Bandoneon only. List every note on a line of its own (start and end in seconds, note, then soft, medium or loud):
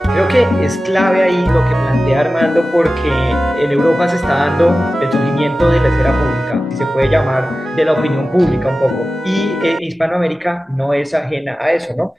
0.07 0.73 C#4 medium
0.07 0.32 G#4 loud
0.31 0.53 A#4 medium
0.52 1.00 C#5 medium
1.00 1.48 A#4 medium
1.47 2.14 D#4 medium
1.47 1.72 B4 medium
1.73 1.95 C#5 medium
1.92 2.40 D#5 medium
2.39 2.87 B4 medium
2.84 3.51 F4 medium
2.84 3.10 G#4 medium
3.10 3.32 A#4 medium
3.31 3.76 B4 medium
3.78 4.24 B4 medium
4.22 4.88 A#3 medium
4.22 4.47 F#4 loud
4.46 4.69 G#4 medium
4.68 4.93 F#4 medium
4.93 5.12 E4 medium
5.12 5.38 G#4 medium
5.37 5.60 A#4 medium
5.59 6.50 D#4 medium
5.59 6.50 B4 medium
6.79 7.02 A#4 medium
7.01 7.33 G#4 medium
7.33 7.65 F#4 medium
7.65 7.97 G#4 medium
7.94 8.20 B4 medium
8.19 8.43 F#4 medium
8.40 8.67 G#4 medium
8.67 8.90 A#4 medium
8.87 9.62 B4 medium
9.60 9.79 A#4 medium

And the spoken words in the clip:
Creo que es clave ahí lo que plantea Armando porque en Europa se está dando el surgimiento de la esfera pública, si se puede llamar de la opinión pública un poco. Y eh, Hispanoamérica no es ajena a eso, ¿no?